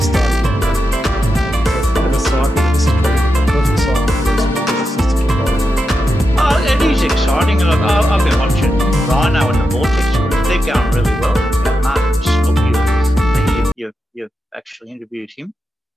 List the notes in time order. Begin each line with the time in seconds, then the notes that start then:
Already playing: D3 G3 A#3 D4 G4 A#4
0.01 floor tom, shaker
0.13 A1 C3 G3 A3 C4 E4 G4 A4, kick, high agogo, shaker
0.32 shaker
0.44 E4 C5, mid tom, high agogo, shaker
0.62 E1 E4 F4 D5, cross-stick, shaker
0.74 high agogo, shaker
0.92 E4 C5, shaker
1.05 G1 F4 G4 D5, kick, cross-stick, clap, high agogo, shaker
1.23 mid tom, shaker
1.35 A1 G4, kick, shaker
1.53 F4 D5, high agogo, shaker
1.66 E4 A4 C5, kick, cross-stick, open hi-hat, shaker
1.83 A1, high agogo, shaker
1.95 G1 G3 C4 E4 G4 A4 D5, cross-stick, low woodblock, shaker
2.13 high agogo, shaker
2.25 A1 G3 C4 E4 G4 A4 E5, cross-stick, clap, shaker
2.44 shaker
2.55 D2 D3 F3 A3 D4 F4 G4 A4, high agogo, shaker
2.64 A4
2.74 shaker
2.86 E4 C5, mid tom, high agogo, shaker
3.04 C2 F4 G4 D5, cross-stick, shaker
3.17 high agogo, shaker
3.35 E4 C5, shaker
3.48 A1 F4 A4 D5, kick, high agogo, shaker
3.65 mid tom, shaker
3.77 G1 G3 A#3 D4 G4 A4 A#4, kick, shaker
3.86 A#4
3.95 F4 D5, high agogo, shaker
4.08 E4 C5, kick, cross-stick, open hi-hat, shaker
4.25 G1 G4, high agogo, shaker
4.37 G3 A#3 D4 A#4, cross-stick, low woodblock, shaker
4.56 D4 A#4, high agogo, shaker
4.68 G3 A#3 C4 D4 A4 A#4, cross-stick, clap, shaker
4.86 shaker
4.98 A1 C3 G3 A3 C4 E4 A4, kick, high agogo, shaker
5.16 shaker
5.29 E4 C5, mid tom, high agogo, shaker
5.47 E1 F4 D5, cross-stick, shaker
5.59 high agogo, shaker
5.77 E4 C5, shaker
5.90 G1 F4 D5, kick, cross-stick, clap, high agogo, shaker
6.07 mid tom, shaker
6.20 A1, kick, shaker
6.37 F4 D5, high agogo, shaker
6.50 E4 C5, kick, cross-stick, open hi-hat, shaker
6.68 A1, high agogo, shaker
6.79 G1 G3 C4 E4 G4 A4 D5, cross-stick, low woodblock, shaker
6.98 high agogo, shaker
7.10 A1 G3 C4 E4 G4 A4 E5, cross-stick, clap, shaker
7.28 shaker
7.40 D2 D3 F3 A3 D4 F4 A4, high agogo, shaker
7.59 shaker
7.71 E4 C5, mid tom, high agogo, shaker
7.89 C2 F4 D5, cross-stick, shaker
8.02 A4 D5, high agogo, low woodblock, shaker
8.19 E4 G4 C5, shaker
8.32 A1 E4 F4 A4 D5, kick, cross-stick, clap, high agogo, shaker
8.50 C4 F4, mid tom, shaker
8.61 G1 G3 A#3 D4 G4 A#4, kick, high tom, shaker
8.80 F4 D5, high tom, high agogo, shaker
8.93 E4 C5, open hi-hat, mid tom, shaker
9.10 G1, mid tom, high agogo, shaker
9.22 G2 G3 A#3 D4 A#4, kick, mid tom, low woodblock, shaker
9.40 D4 A#4, mid tom, high agogo, shaker
9.52 G1 G3 A#3 C4 D4 A4 A#4, floor tom, shaker
9.71 floor tom, shaker
9.82 A1 G3 C4 E4 G4 A4 E5, kick, high agogo, shaker
10.01 shaker
10.13 G3 C4 E4 F4 A4 D5, mid tom, high agogo, shaker
10.32 E1 E4 C5, cross-stick, shaker
10.44 E4 C5, high agogo, shaker
10.62 shaker
10.75 G1 F4 G4 D5, kick, cross-stick, high agogo, shaker
10.92 mid tom, shaker
11.05 A1 G4, kick, shaker
11.22 E4 C5, high agogo, shaker
11.35 C4 A4, kick, cross-stick, shaker
11.53 A1, high agogo, shaker
11.65 G1 C4 G4, cross-stick, low woodblock, shaker
11.83 high agogo, shaker
11.96 A1 E4 A4 C5, cross-stick, shaker
12.13 shaker
12.25 D2 F3 A3 D4 F4 A4, high agogo, shaker
12.44 shaker
12.55 F3 A3 C4 D4 A4, mid tom, high agogo, shaker
12.74 C2 A#3 G4, cross-stick, shaker
12.87 D4 A4, high agogo, shaker
13.05 shaker
13.17 A1 A4, kick, high agogo, shaker
13.35 mid tom, shaker
13.46 G1 G3 A#3 D4 A4 A#4, kick, shaker
13.55 A#4
13.65 high agogo, shaker